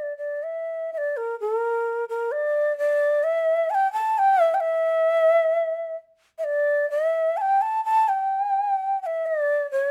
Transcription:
0.00 0.17 D5 medium
0.18 0.45 D5 medium
0.43 0.91 E5 medium
0.93 0.99 E5 medium
0.98 1.18 D5 medium
1.17 1.39 A#4 medium
1.40 1.56 A4 medium
1.56 2.05 A#4 medium
2.09 2.33 A#4 medium
2.32 2.76 D5 medium
2.78 3.25 D5 medium
3.24 3.72 E5 medium
3.70 3.76 A5 medium
3.75 3.91 G5 loud
3.93 4.20 A5 medium
4.18 4.42 G5 loud
4.42 4.56 E5 loud
4.54 4.62 G5 medium
4.61 5.97 E5 loud
6.38 6.46 E5 medium
6.44 6.90 D5 medium
6.91 7.39 E5 medium
7.37 7.42 A5 medium
7.41 7.63 G5 medium
7.62 7.84 A5 medium
7.85 8.10 A5 medium
8.08 9.01 G5 medium
9.02 9.28 E5 medium
9.02 9.07 G5 medium
9.26 9.70 D5 medium
9.71 9.89 C#5 medium

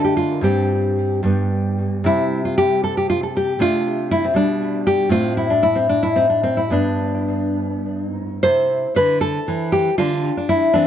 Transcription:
0.00 0.40 D3 medium
0.00 0.41 A3 soft
0.00 0.41 D4 soft
0.04 0.16 G4 medium
0.17 0.43 F4 medium
0.41 1.22 G2 soft
0.41 1.22 G3 soft
0.41 1.23 C4 soft
0.41 1.22 G4 medium
1.23 2.03 G2 soft
1.23 2.04 G3 soft
1.23 2.04 B3 soft
2.04 3.58 C3 soft
2.04 3.58 G3 soft
2.04 3.59 C4 soft
2.04 2.45 E4 medium
2.45 2.57 F4 soft
2.58 2.83 G4 medium
2.84 2.97 A4 medium
2.97 3.09 G4 medium
3.10 3.23 F4 medium
3.23 3.36 A4 medium
3.37 3.61 G4 medium
3.59 4.33 C3 medium
3.59 4.34 A3 soft
3.59 4.24 D4 soft
3.59 4.10 F4 medium
4.11 4.25 E4 medium
4.25 4.36 C4 medium
4.34 5.09 B2 medium
4.34 5.09 G3 soft
4.34 4.85 D4 medium
4.87 5.11 G4 medium
5.09 6.69 A2 medium
5.09 6.70 A3 medium
5.09 5.50 C4 medium
5.09 5.37 F4 medium
5.37 5.51 E4 medium
5.50 5.64 D4 medium
5.63 5.77 E4 medium
5.75 5.89 C4 medium
5.89 6.04 D4 medium
6.03 6.17 E4 medium
6.16 6.29 C4 medium
6.30 6.43 D4 medium
6.43 6.59 C4 medium
6.57 6.73 E4 medium
6.70 8.38 G2 soft
6.70 8.39 B3 soft
6.70 7.55 D4 medium
8.43 8.86 C3 medium
8.43 9.95 E4 soft
8.43 8.94 C5 medium
8.96 9.38 D3 medium
8.96 9.21 B4 medium
9.21 9.71 A4 medium
9.48 9.89 E3 medium
9.72 9.98 G4 medium
9.98 10.30 D3 medium
9.98 10.36 D4 soft
9.98 10.48 F4 medium
10.37 10.68 D4 medium
10.49 10.74 E4 medium
10.74 10.87 E3 medium
10.74 10.87 C4 soft
10.74 10.87 D4 medium

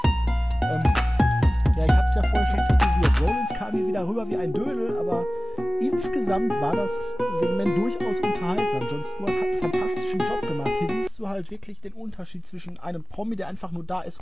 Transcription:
0.04 0.63 A#1 loud
0.04 0.24 A#5 loud
0.04 kick loud
0.04 closed hi-hat medium
0.27 0.60 F5 medium
0.27 closed hi-hat medium
0.51 closed hi-hat medium
0.62 0.84 A#2 loud
0.62 0.81 F#5 medium
0.73 closed hi-hat soft
0.81 1.18 A#1 loud
0.81 0.95 G#5 medium
0.81 kick medium
0.81 closed hi-hat medium
0.89 closed hi-hat medium
0.97 1.16 F#5 medium
0.97 clap loud
0.97 closed hi-hat medium
1.19 1.42 A#2 loud
1.19 1.39 G#5 medium
1.19 kick loud
1.19 closed hi-hat soft
1.31 closed hi-hat medium
1.43 1.65 A#1 loud
1.43 1.86 A#5 medium
1.43 kick loud
1.43 closed hi-hat medium
1.48 closed hi-hat medium
1.54 closed hi-hat medium
1.60 closed hi-hat soft
1.66 1.88 A#1 loud
1.66 kick medium
1.66 closed hi-hat medium
1.73 closed hi-hat medium
1.81 closed hi-hat medium
1.89 2.66 B1 loud
1.89 2.21 F#5 loud
1.89 kick loud
1.89 closed hi-hat medium
2.12 closed hi-hat medium
2.23 2.33 F5 medium
2.35 2.54 F#5 medium
2.35 closed hi-hat medium
2.58 2.77 F#5 medium
2.58 closed hi-hat medium
2.66 3.03 B1 loud
2.66 kick medium
2.66 closed hi-hat medium
2.73 closed hi-hat medium
2.81 3.01 G#5 medium
2.81 clap loud
2.81 closed hi-hat soft
2.93 closed hi-hat medium
3.04 3.27 B1 loud
3.04 3.24 A#5 medium
3.04 kick loud
3.04 clap loud
3.04 closed hi-hat medium
3.12 clap medium
3.12 closed hi-hat medium
3.20 closed hi-hat soft
3.27 3.47 G#5 medium
3.50 3.70 F#5 medium
3.73 3.93 F#4 medium
3.97 4.29 F4 medium
4.31 4.51 F#4 medium
4.54 4.64 G#4 medium
4.66 4.85 F#4 medium
4.89 5.08 G#4 medium
5.12 5.55 A#4 medium
5.58 5.90 F#4 loud
5.92 6.02 F4 medium
6.04 6.23 F#4 medium
6.27 6.47 F#4 medium
6.50 6.70 G#4 medium
6.73 7.17 A#4 medium
7.19 7.39 B4 medium
7.42 7.62 A#4 loud
7.66 7.98 F4 medium
8.00 8.20 F#4 medium
8.23 8.33 G#4 medium
8.35 8.54 F#4 medium
8.58 8.77 G#4 medium
8.81 9.24 A#4 medium
9.27 9.60 F#4 loud
9.62 9.72 F4 medium
9.73 9.93 F#4 medium
9.96 10.16 F#4 medium
10.20 10.39 G#4 medium
10.43 10.62 A#4 medium
10.66 10.85 G#4 medium
10.89 11.07 F#4 medium

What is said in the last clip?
ähm, ja, ich habe es ja vorher schon kritisiert. Rollins kam hier wieder rüber wie ein Dödel, aber insgesamt war das Segment durchaus unterhaltsam. John Stewart hat einen fantastischen Job gemacht. Hier siehst du halt wirklich den Unterschied zwischen einem Promi, der einfach nur da ist,